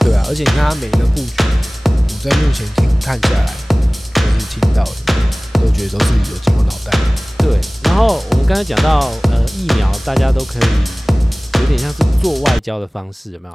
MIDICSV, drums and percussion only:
0, 0, Header, 1, 2, 480
1, 0, Start_track
1, 0, Tempo, 461538
1, 11, Time_signature, 4, 2, 24, 8
1, 13094, End_track
2, 0, Start_track
2, 0, Title_t, "Drums"
2, 12, Note_on_c, 9, 36, 117
2, 12, Note_on_c, 9, 42, 56
2, 12, Note_on_c, 9, 49, 77
2, 17, Note_on_c, 9, 69, 44
2, 116, Note_off_c, 9, 36, 0
2, 116, Note_off_c, 9, 42, 0
2, 116, Note_off_c, 9, 49, 0
2, 121, Note_off_c, 9, 69, 0
2, 132, Note_on_c, 9, 42, 28
2, 137, Note_on_c, 9, 69, 32
2, 236, Note_off_c, 9, 42, 0
2, 241, Note_off_c, 9, 69, 0
2, 252, Note_on_c, 9, 46, 111
2, 257, Note_on_c, 9, 69, 79
2, 356, Note_off_c, 9, 46, 0
2, 361, Note_off_c, 9, 69, 0
2, 372, Note_on_c, 9, 42, 54
2, 377, Note_on_c, 9, 69, 34
2, 476, Note_off_c, 9, 42, 0
2, 481, Note_off_c, 9, 69, 0
2, 490, Note_on_c, 9, 39, 127
2, 492, Note_on_c, 9, 36, 123
2, 492, Note_on_c, 9, 42, 57
2, 497, Note_on_c, 9, 69, 46
2, 594, Note_off_c, 9, 39, 0
2, 596, Note_off_c, 9, 36, 0
2, 596, Note_off_c, 9, 42, 0
2, 601, Note_off_c, 9, 69, 0
2, 612, Note_on_c, 9, 42, 28
2, 716, Note_off_c, 9, 42, 0
2, 732, Note_on_c, 9, 46, 107
2, 737, Note_on_c, 9, 69, 80
2, 836, Note_off_c, 9, 46, 0
2, 841, Note_off_c, 9, 69, 0
2, 852, Note_on_c, 9, 42, 55
2, 857, Note_on_c, 9, 69, 34
2, 956, Note_off_c, 9, 42, 0
2, 961, Note_off_c, 9, 69, 0
2, 972, Note_on_c, 9, 36, 118
2, 972, Note_on_c, 9, 42, 56
2, 977, Note_on_c, 9, 69, 44
2, 1076, Note_off_c, 9, 36, 0
2, 1076, Note_off_c, 9, 42, 0
2, 1081, Note_off_c, 9, 69, 0
2, 1092, Note_on_c, 9, 42, 28
2, 1097, Note_on_c, 9, 69, 33
2, 1196, Note_off_c, 9, 42, 0
2, 1201, Note_off_c, 9, 69, 0
2, 1212, Note_on_c, 9, 46, 107
2, 1217, Note_on_c, 9, 69, 82
2, 1316, Note_off_c, 9, 46, 0
2, 1321, Note_off_c, 9, 69, 0
2, 1332, Note_on_c, 9, 42, 57
2, 1337, Note_on_c, 9, 69, 33
2, 1436, Note_off_c, 9, 42, 0
2, 1441, Note_off_c, 9, 69, 0
2, 1450, Note_on_c, 9, 39, 125
2, 1452, Note_on_c, 9, 36, 127
2, 1452, Note_on_c, 9, 42, 58
2, 1457, Note_on_c, 9, 69, 45
2, 1554, Note_off_c, 9, 39, 0
2, 1556, Note_off_c, 9, 36, 0
2, 1556, Note_off_c, 9, 42, 0
2, 1561, Note_off_c, 9, 69, 0
2, 1571, Note_on_c, 9, 42, 29
2, 1576, Note_on_c, 9, 69, 33
2, 1675, Note_off_c, 9, 42, 0
2, 1680, Note_off_c, 9, 69, 0
2, 1691, Note_on_c, 9, 46, 114
2, 1696, Note_on_c, 9, 69, 83
2, 1795, Note_off_c, 9, 46, 0
2, 1800, Note_off_c, 9, 69, 0
2, 1812, Note_on_c, 9, 42, 57
2, 1817, Note_on_c, 9, 69, 34
2, 1916, Note_off_c, 9, 42, 0
2, 1921, Note_off_c, 9, 69, 0
2, 1931, Note_on_c, 9, 36, 123
2, 1932, Note_on_c, 9, 42, 53
2, 1937, Note_on_c, 9, 69, 43
2, 2035, Note_off_c, 9, 36, 0
2, 2036, Note_off_c, 9, 42, 0
2, 2041, Note_off_c, 9, 69, 0
2, 2052, Note_on_c, 9, 42, 26
2, 2057, Note_on_c, 9, 69, 31
2, 2156, Note_off_c, 9, 42, 0
2, 2161, Note_off_c, 9, 69, 0
2, 2172, Note_on_c, 9, 46, 110
2, 2177, Note_on_c, 9, 69, 78
2, 2276, Note_off_c, 9, 46, 0
2, 2281, Note_off_c, 9, 69, 0
2, 2292, Note_on_c, 9, 42, 53
2, 2297, Note_on_c, 9, 69, 32
2, 2396, Note_off_c, 9, 42, 0
2, 2401, Note_off_c, 9, 69, 0
2, 2410, Note_on_c, 9, 39, 127
2, 2412, Note_on_c, 9, 36, 127
2, 2412, Note_on_c, 9, 42, 55
2, 2417, Note_on_c, 9, 69, 44
2, 2514, Note_off_c, 9, 39, 0
2, 2516, Note_off_c, 9, 36, 0
2, 2516, Note_off_c, 9, 42, 0
2, 2521, Note_off_c, 9, 69, 0
2, 2532, Note_on_c, 9, 42, 27
2, 2636, Note_off_c, 9, 42, 0
2, 2652, Note_on_c, 9, 46, 112
2, 2657, Note_on_c, 9, 69, 75
2, 2756, Note_off_c, 9, 46, 0
2, 2761, Note_off_c, 9, 69, 0
2, 2772, Note_on_c, 9, 42, 53
2, 2777, Note_on_c, 9, 69, 32
2, 2876, Note_off_c, 9, 42, 0
2, 2881, Note_off_c, 9, 69, 0
2, 2892, Note_on_c, 9, 36, 127
2, 2892, Note_on_c, 9, 42, 55
2, 2897, Note_on_c, 9, 69, 44
2, 2996, Note_off_c, 9, 36, 0
2, 2996, Note_off_c, 9, 42, 0
2, 3001, Note_off_c, 9, 69, 0
2, 3012, Note_on_c, 9, 42, 28
2, 3017, Note_on_c, 9, 69, 31
2, 3116, Note_off_c, 9, 42, 0
2, 3121, Note_off_c, 9, 69, 0
2, 3132, Note_on_c, 9, 46, 114
2, 3137, Note_on_c, 9, 69, 78
2, 3236, Note_off_c, 9, 46, 0
2, 3241, Note_off_c, 9, 69, 0
2, 3252, Note_on_c, 9, 42, 54
2, 3257, Note_on_c, 9, 69, 33
2, 3356, Note_off_c, 9, 42, 0
2, 3361, Note_off_c, 9, 69, 0
2, 3370, Note_on_c, 9, 39, 126
2, 3372, Note_on_c, 9, 36, 127
2, 3372, Note_on_c, 9, 42, 52
2, 3377, Note_on_c, 9, 69, 44
2, 3474, Note_off_c, 9, 39, 0
2, 3476, Note_off_c, 9, 36, 0
2, 3476, Note_off_c, 9, 42, 0
2, 3481, Note_off_c, 9, 69, 0
2, 3492, Note_on_c, 9, 42, 28
2, 3497, Note_on_c, 9, 69, 31
2, 3596, Note_off_c, 9, 42, 0
2, 3601, Note_off_c, 9, 69, 0
2, 3611, Note_on_c, 9, 46, 116
2, 3616, Note_on_c, 9, 69, 81
2, 3715, Note_off_c, 9, 46, 0
2, 3720, Note_off_c, 9, 69, 0
2, 3731, Note_on_c, 9, 42, 53
2, 3736, Note_on_c, 9, 69, 33
2, 3835, Note_off_c, 9, 42, 0
2, 3840, Note_off_c, 9, 69, 0
2, 3851, Note_on_c, 9, 42, 49
2, 3852, Note_on_c, 9, 36, 124
2, 3857, Note_on_c, 9, 69, 43
2, 3955, Note_off_c, 9, 42, 0
2, 3956, Note_off_c, 9, 36, 0
2, 3961, Note_off_c, 9, 69, 0
2, 3971, Note_on_c, 9, 42, 26
2, 3976, Note_on_c, 9, 69, 30
2, 4075, Note_off_c, 9, 42, 0
2, 4080, Note_off_c, 9, 69, 0
2, 4092, Note_on_c, 9, 46, 113
2, 4097, Note_on_c, 9, 69, 77
2, 4196, Note_off_c, 9, 46, 0
2, 4201, Note_off_c, 9, 69, 0
2, 4212, Note_on_c, 9, 42, 53
2, 4217, Note_on_c, 9, 69, 33
2, 4316, Note_off_c, 9, 42, 0
2, 4321, Note_off_c, 9, 69, 0
2, 4330, Note_on_c, 9, 39, 124
2, 4332, Note_on_c, 9, 36, 127
2, 4332, Note_on_c, 9, 42, 53
2, 4337, Note_on_c, 9, 69, 43
2, 4434, Note_off_c, 9, 39, 0
2, 4436, Note_off_c, 9, 36, 0
2, 4436, Note_off_c, 9, 42, 0
2, 4441, Note_off_c, 9, 69, 0
2, 4452, Note_on_c, 9, 42, 26
2, 4556, Note_off_c, 9, 42, 0
2, 4572, Note_on_c, 9, 46, 113
2, 4577, Note_on_c, 9, 69, 75
2, 4676, Note_off_c, 9, 46, 0
2, 4681, Note_off_c, 9, 69, 0
2, 4691, Note_on_c, 9, 42, 52
2, 4696, Note_on_c, 9, 69, 30
2, 4795, Note_off_c, 9, 42, 0
2, 4800, Note_off_c, 9, 69, 0
2, 4811, Note_on_c, 9, 42, 54
2, 4812, Note_on_c, 9, 36, 125
2, 4816, Note_on_c, 9, 69, 42
2, 4915, Note_off_c, 9, 42, 0
2, 4916, Note_off_c, 9, 36, 0
2, 4920, Note_off_c, 9, 69, 0
2, 4931, Note_on_c, 9, 42, 27
2, 4936, Note_on_c, 9, 69, 31
2, 5035, Note_off_c, 9, 42, 0
2, 5040, Note_off_c, 9, 69, 0
2, 5051, Note_on_c, 9, 46, 111
2, 5056, Note_on_c, 9, 69, 79
2, 5155, Note_off_c, 9, 46, 0
2, 5160, Note_off_c, 9, 69, 0
2, 5170, Note_on_c, 9, 42, 50
2, 5175, Note_on_c, 9, 69, 34
2, 5274, Note_off_c, 9, 42, 0
2, 5279, Note_off_c, 9, 69, 0
2, 5289, Note_on_c, 9, 39, 123
2, 5291, Note_on_c, 9, 36, 127
2, 5291, Note_on_c, 9, 42, 54
2, 5296, Note_on_c, 9, 69, 43
2, 5393, Note_off_c, 9, 39, 0
2, 5395, Note_off_c, 9, 36, 0
2, 5395, Note_off_c, 9, 42, 0
2, 5400, Note_off_c, 9, 69, 0
2, 5411, Note_on_c, 9, 42, 27
2, 5415, Note_on_c, 9, 69, 31
2, 5515, Note_off_c, 9, 42, 0
2, 5519, Note_off_c, 9, 69, 0
2, 5530, Note_on_c, 9, 46, 119
2, 5535, Note_on_c, 9, 69, 81
2, 5634, Note_off_c, 9, 46, 0
2, 5639, Note_off_c, 9, 69, 0
2, 5651, Note_on_c, 9, 42, 54
2, 5656, Note_on_c, 9, 69, 32
2, 5755, Note_off_c, 9, 42, 0
2, 5760, Note_off_c, 9, 69, 0
2, 5771, Note_on_c, 9, 36, 125
2, 5771, Note_on_c, 9, 42, 49
2, 5776, Note_on_c, 9, 69, 44
2, 5875, Note_off_c, 9, 36, 0
2, 5875, Note_off_c, 9, 42, 0
2, 5880, Note_off_c, 9, 69, 0
2, 5892, Note_on_c, 9, 42, 25
2, 5897, Note_on_c, 9, 69, 30
2, 5996, Note_off_c, 9, 42, 0
2, 6001, Note_off_c, 9, 69, 0
2, 6012, Note_on_c, 9, 46, 108
2, 6017, Note_on_c, 9, 69, 76
2, 6116, Note_off_c, 9, 46, 0
2, 6121, Note_off_c, 9, 69, 0
2, 6132, Note_on_c, 9, 42, 51
2, 6137, Note_on_c, 9, 69, 31
2, 6236, Note_off_c, 9, 42, 0
2, 6241, Note_off_c, 9, 69, 0
2, 6250, Note_on_c, 9, 39, 120
2, 6252, Note_on_c, 9, 36, 127
2, 6252, Note_on_c, 9, 42, 51
2, 6257, Note_on_c, 9, 69, 44
2, 6354, Note_off_c, 9, 39, 0
2, 6356, Note_off_c, 9, 36, 0
2, 6356, Note_off_c, 9, 42, 0
2, 6361, Note_off_c, 9, 69, 0
2, 6371, Note_on_c, 9, 42, 25
2, 6475, Note_off_c, 9, 42, 0
2, 6492, Note_on_c, 9, 46, 109
2, 6497, Note_on_c, 9, 69, 81
2, 6596, Note_off_c, 9, 46, 0
2, 6601, Note_off_c, 9, 69, 0
2, 6613, Note_on_c, 9, 42, 49
2, 6618, Note_on_c, 9, 69, 32
2, 6717, Note_off_c, 9, 42, 0
2, 6722, Note_off_c, 9, 69, 0
2, 6732, Note_on_c, 9, 36, 126
2, 6732, Note_on_c, 9, 42, 51
2, 6737, Note_on_c, 9, 69, 44
2, 6836, Note_off_c, 9, 36, 0
2, 6836, Note_off_c, 9, 42, 0
2, 6841, Note_off_c, 9, 69, 0
2, 6852, Note_on_c, 9, 42, 26
2, 6857, Note_on_c, 9, 69, 31
2, 6956, Note_off_c, 9, 42, 0
2, 6961, Note_off_c, 9, 69, 0
2, 6971, Note_on_c, 9, 46, 113
2, 6976, Note_on_c, 9, 69, 79
2, 7075, Note_off_c, 9, 46, 0
2, 7080, Note_off_c, 9, 69, 0
2, 7092, Note_on_c, 9, 42, 51
2, 7097, Note_on_c, 9, 69, 33
2, 7196, Note_off_c, 9, 42, 0
2, 7201, Note_off_c, 9, 69, 0
2, 7209, Note_on_c, 9, 39, 119
2, 7211, Note_on_c, 9, 42, 51
2, 7212, Note_on_c, 9, 36, 126
2, 7216, Note_on_c, 9, 69, 45
2, 7313, Note_off_c, 9, 39, 0
2, 7315, Note_off_c, 9, 42, 0
2, 7316, Note_off_c, 9, 36, 0
2, 7320, Note_off_c, 9, 69, 0
2, 7331, Note_on_c, 9, 42, 26
2, 7336, Note_on_c, 9, 69, 31
2, 7435, Note_off_c, 9, 42, 0
2, 7440, Note_off_c, 9, 69, 0
2, 7451, Note_on_c, 9, 46, 113
2, 7456, Note_on_c, 9, 69, 81
2, 7555, Note_off_c, 9, 46, 0
2, 7560, Note_off_c, 9, 69, 0
2, 7571, Note_on_c, 9, 42, 53
2, 7576, Note_on_c, 9, 69, 34
2, 7675, Note_off_c, 9, 42, 0
2, 7680, Note_off_c, 9, 69, 0
2, 7691, Note_on_c, 9, 42, 50
2, 7691, Note_on_c, 9, 51, 59
2, 7692, Note_on_c, 9, 36, 115
2, 7696, Note_on_c, 9, 69, 45
2, 7795, Note_off_c, 9, 42, 0
2, 7795, Note_off_c, 9, 51, 0
2, 7796, Note_off_c, 9, 36, 0
2, 7800, Note_off_c, 9, 69, 0
2, 7812, Note_on_c, 9, 42, 25
2, 7817, Note_on_c, 9, 69, 32
2, 7916, Note_off_c, 9, 42, 0
2, 7921, Note_off_c, 9, 69, 0
2, 7932, Note_on_c, 9, 46, 109
2, 7932, Note_on_c, 9, 51, 87
2, 7937, Note_on_c, 9, 69, 82
2, 8036, Note_off_c, 9, 46, 0
2, 8036, Note_off_c, 9, 51, 0
2, 8041, Note_off_c, 9, 69, 0
2, 8052, Note_on_c, 9, 42, 51
2, 8057, Note_on_c, 9, 69, 32
2, 8156, Note_off_c, 9, 42, 0
2, 8161, Note_off_c, 9, 69, 0
2, 8170, Note_on_c, 9, 39, 115
2, 8172, Note_on_c, 9, 36, 125
2, 8172, Note_on_c, 9, 42, 52
2, 8172, Note_on_c, 9, 51, 60
2, 8177, Note_on_c, 9, 69, 46
2, 8274, Note_off_c, 9, 39, 0
2, 8276, Note_off_c, 9, 36, 0
2, 8276, Note_off_c, 9, 42, 0
2, 8276, Note_off_c, 9, 51, 0
2, 8281, Note_off_c, 9, 69, 0
2, 8293, Note_on_c, 9, 42, 26
2, 8397, Note_off_c, 9, 42, 0
2, 8413, Note_on_c, 9, 46, 109
2, 8413, Note_on_c, 9, 51, 82
2, 8418, Note_on_c, 9, 69, 84
2, 8517, Note_off_c, 9, 46, 0
2, 8517, Note_off_c, 9, 51, 0
2, 8522, Note_off_c, 9, 69, 0
2, 8532, Note_on_c, 9, 42, 50
2, 8537, Note_on_c, 9, 69, 34
2, 8636, Note_off_c, 9, 42, 0
2, 8641, Note_off_c, 9, 69, 0
2, 8652, Note_on_c, 9, 36, 117
2, 8652, Note_on_c, 9, 42, 51
2, 8652, Note_on_c, 9, 51, 61
2, 8657, Note_on_c, 9, 69, 47
2, 8756, Note_off_c, 9, 36, 0
2, 8756, Note_off_c, 9, 42, 0
2, 8756, Note_off_c, 9, 51, 0
2, 8761, Note_off_c, 9, 69, 0
2, 8773, Note_on_c, 9, 42, 27
2, 8778, Note_on_c, 9, 69, 32
2, 8877, Note_off_c, 9, 42, 0
2, 8882, Note_off_c, 9, 69, 0
2, 8893, Note_on_c, 9, 46, 107
2, 8893, Note_on_c, 9, 51, 84
2, 8898, Note_on_c, 9, 69, 82
2, 8997, Note_off_c, 9, 46, 0
2, 8997, Note_off_c, 9, 51, 0
2, 9002, Note_off_c, 9, 69, 0
2, 9013, Note_on_c, 9, 42, 50
2, 9018, Note_on_c, 9, 69, 35
2, 9117, Note_off_c, 9, 42, 0
2, 9122, Note_off_c, 9, 69, 0
2, 9131, Note_on_c, 9, 39, 117
2, 9132, Note_on_c, 9, 36, 126
2, 9133, Note_on_c, 9, 42, 51
2, 9133, Note_on_c, 9, 51, 58
2, 9138, Note_on_c, 9, 69, 45
2, 9235, Note_off_c, 9, 39, 0
2, 9236, Note_off_c, 9, 36, 0
2, 9237, Note_off_c, 9, 42, 0
2, 9237, Note_off_c, 9, 51, 0
2, 9242, Note_off_c, 9, 69, 0
2, 9253, Note_on_c, 9, 42, 26
2, 9258, Note_on_c, 9, 69, 33
2, 9357, Note_off_c, 9, 42, 0
2, 9362, Note_off_c, 9, 69, 0
2, 9373, Note_on_c, 9, 46, 115
2, 9373, Note_on_c, 9, 51, 85
2, 9378, Note_on_c, 9, 69, 82
2, 9477, Note_off_c, 9, 46, 0
2, 9477, Note_off_c, 9, 51, 0
2, 9482, Note_off_c, 9, 69, 0
2, 9493, Note_on_c, 9, 42, 53
2, 9498, Note_on_c, 9, 69, 36
2, 9597, Note_off_c, 9, 42, 0
2, 9602, Note_off_c, 9, 69, 0
2, 9612, Note_on_c, 9, 36, 112
2, 9612, Note_on_c, 9, 42, 53
2, 9612, Note_on_c, 9, 51, 59
2, 9617, Note_on_c, 9, 69, 47
2, 9716, Note_off_c, 9, 36, 0
2, 9716, Note_off_c, 9, 42, 0
2, 9716, Note_off_c, 9, 51, 0
2, 9721, Note_off_c, 9, 69, 0
2, 9733, Note_on_c, 9, 42, 26
2, 9738, Note_on_c, 9, 69, 34
2, 9837, Note_off_c, 9, 42, 0
2, 9842, Note_off_c, 9, 69, 0
2, 9853, Note_on_c, 9, 46, 105
2, 9853, Note_on_c, 9, 51, 87
2, 9858, Note_on_c, 9, 69, 86
2, 9957, Note_off_c, 9, 46, 0
2, 9957, Note_off_c, 9, 51, 0
2, 9962, Note_off_c, 9, 69, 0
2, 9973, Note_on_c, 9, 42, 53
2, 9978, Note_on_c, 9, 69, 36
2, 10077, Note_off_c, 9, 42, 0
2, 10082, Note_off_c, 9, 69, 0
2, 10090, Note_on_c, 9, 39, 112
2, 10092, Note_on_c, 9, 36, 118
2, 10092, Note_on_c, 9, 42, 54
2, 10092, Note_on_c, 9, 51, 60
2, 10097, Note_on_c, 9, 69, 49
2, 10194, Note_off_c, 9, 39, 0
2, 10196, Note_off_c, 9, 36, 0
2, 10196, Note_off_c, 9, 42, 0
2, 10196, Note_off_c, 9, 51, 0
2, 10201, Note_off_c, 9, 69, 0
2, 10211, Note_on_c, 9, 42, 27
2, 10315, Note_off_c, 9, 42, 0
2, 10332, Note_on_c, 9, 46, 103
2, 10332, Note_on_c, 9, 51, 87
2, 10337, Note_on_c, 9, 69, 85
2, 10436, Note_off_c, 9, 46, 0
2, 10436, Note_off_c, 9, 51, 0
2, 10441, Note_off_c, 9, 69, 0
2, 10452, Note_on_c, 9, 42, 52
2, 10457, Note_on_c, 9, 69, 35
2, 10556, Note_off_c, 9, 42, 0
2, 10561, Note_off_c, 9, 69, 0
2, 10571, Note_on_c, 9, 36, 113
2, 10572, Note_on_c, 9, 42, 54
2, 10572, Note_on_c, 9, 51, 60
2, 10577, Note_on_c, 9, 69, 47
2, 10675, Note_off_c, 9, 36, 0
2, 10676, Note_off_c, 9, 42, 0
2, 10676, Note_off_c, 9, 51, 0
2, 10681, Note_off_c, 9, 69, 0
2, 10692, Note_on_c, 9, 42, 28
2, 10697, Note_on_c, 9, 69, 34
2, 10796, Note_off_c, 9, 42, 0
2, 10801, Note_off_c, 9, 69, 0
2, 10811, Note_on_c, 9, 46, 101
2, 10811, Note_on_c, 9, 51, 86
2, 10816, Note_on_c, 9, 69, 85
2, 10915, Note_off_c, 9, 46, 0
2, 10915, Note_off_c, 9, 51, 0
2, 10920, Note_off_c, 9, 69, 0
2, 10932, Note_on_c, 9, 42, 55
2, 10937, Note_on_c, 9, 69, 36
2, 11036, Note_off_c, 9, 42, 0
2, 11041, Note_off_c, 9, 69, 0
2, 11049, Note_on_c, 9, 39, 117
2, 11051, Note_on_c, 9, 36, 120
2, 11051, Note_on_c, 9, 42, 53
2, 11051, Note_on_c, 9, 51, 59
2, 11056, Note_on_c, 9, 69, 49
2, 11153, Note_off_c, 9, 39, 0
2, 11155, Note_off_c, 9, 36, 0
2, 11155, Note_off_c, 9, 42, 0
2, 11155, Note_off_c, 9, 51, 0
2, 11160, Note_off_c, 9, 69, 0
2, 11171, Note_on_c, 9, 42, 28
2, 11176, Note_on_c, 9, 69, 34
2, 11275, Note_off_c, 9, 42, 0
2, 11280, Note_off_c, 9, 69, 0
2, 11290, Note_on_c, 9, 46, 108
2, 11290, Note_on_c, 9, 51, 90
2, 11295, Note_on_c, 9, 69, 87
2, 11394, Note_off_c, 9, 46, 0
2, 11394, Note_off_c, 9, 51, 0
2, 11399, Note_off_c, 9, 69, 0
2, 11411, Note_on_c, 9, 42, 54
2, 11416, Note_on_c, 9, 69, 37
2, 11515, Note_off_c, 9, 42, 0
2, 11520, Note_off_c, 9, 69, 0
2, 11530, Note_on_c, 9, 36, 116
2, 11531, Note_on_c, 9, 42, 54
2, 11531, Note_on_c, 9, 51, 55
2, 11536, Note_on_c, 9, 69, 47
2, 11634, Note_off_c, 9, 36, 0
2, 11635, Note_off_c, 9, 42, 0
2, 11635, Note_off_c, 9, 51, 0
2, 11640, Note_off_c, 9, 69, 0
2, 11651, Note_on_c, 9, 42, 27
2, 11656, Note_on_c, 9, 69, 33
2, 11755, Note_off_c, 9, 42, 0
2, 11760, Note_off_c, 9, 69, 0
2, 11770, Note_on_c, 9, 46, 105
2, 11770, Note_on_c, 9, 51, 80
2, 11776, Note_on_c, 9, 69, 88
2, 11874, Note_off_c, 9, 46, 0
2, 11874, Note_off_c, 9, 51, 0
2, 11880, Note_off_c, 9, 69, 0
2, 11891, Note_on_c, 9, 42, 54
2, 11896, Note_on_c, 9, 69, 36
2, 11995, Note_off_c, 9, 42, 0
2, 12000, Note_off_c, 9, 69, 0
2, 12009, Note_on_c, 9, 39, 118
2, 12011, Note_on_c, 9, 36, 120
2, 12011, Note_on_c, 9, 42, 57
2, 12011, Note_on_c, 9, 51, 61
2, 12016, Note_on_c, 9, 69, 50
2, 12113, Note_off_c, 9, 39, 0
2, 12115, Note_off_c, 9, 36, 0
2, 12115, Note_off_c, 9, 42, 0
2, 12115, Note_off_c, 9, 51, 0
2, 12120, Note_off_c, 9, 69, 0
2, 12131, Note_on_c, 9, 42, 27
2, 12235, Note_off_c, 9, 42, 0
2, 12251, Note_on_c, 9, 46, 104
2, 12251, Note_on_c, 9, 51, 83
2, 12256, Note_on_c, 9, 69, 85
2, 12355, Note_off_c, 9, 46, 0
2, 12355, Note_off_c, 9, 51, 0
2, 12360, Note_off_c, 9, 69, 0
2, 12371, Note_on_c, 9, 42, 54
2, 12376, Note_on_c, 9, 69, 34
2, 12475, Note_off_c, 9, 42, 0
2, 12480, Note_off_c, 9, 69, 0
2, 12491, Note_on_c, 9, 36, 112
2, 12491, Note_on_c, 9, 42, 55
2, 12491, Note_on_c, 9, 51, 59
2, 12496, Note_on_c, 9, 69, 47
2, 12595, Note_off_c, 9, 36, 0
2, 12595, Note_off_c, 9, 42, 0
2, 12595, Note_off_c, 9, 51, 0
2, 12600, Note_off_c, 9, 69, 0
2, 12610, Note_on_c, 9, 42, 28
2, 12615, Note_on_c, 9, 69, 34
2, 12714, Note_off_c, 9, 42, 0
2, 12719, Note_off_c, 9, 69, 0
2, 12730, Note_on_c, 9, 46, 102
2, 12730, Note_on_c, 9, 51, 83
2, 12735, Note_on_c, 9, 69, 83
2, 12834, Note_off_c, 9, 46, 0
2, 12834, Note_off_c, 9, 51, 0
2, 12839, Note_off_c, 9, 69, 0
2, 12850, Note_on_c, 9, 42, 57
2, 12855, Note_on_c, 9, 69, 36
2, 12954, Note_off_c, 9, 42, 0
2, 12959, Note_off_c, 9, 69, 0
2, 12968, Note_on_c, 9, 39, 121
2, 12970, Note_on_c, 9, 42, 54
2, 12970, Note_on_c, 9, 51, 57
2, 12971, Note_on_c, 9, 36, 120
2, 12975, Note_on_c, 9, 69, 48
2, 13072, Note_off_c, 9, 39, 0
2, 13074, Note_off_c, 9, 42, 0
2, 13074, Note_off_c, 9, 51, 0
2, 13075, Note_off_c, 9, 36, 0
2, 13079, Note_off_c, 9, 69, 0
2, 13094, End_track
0, 0, End_of_file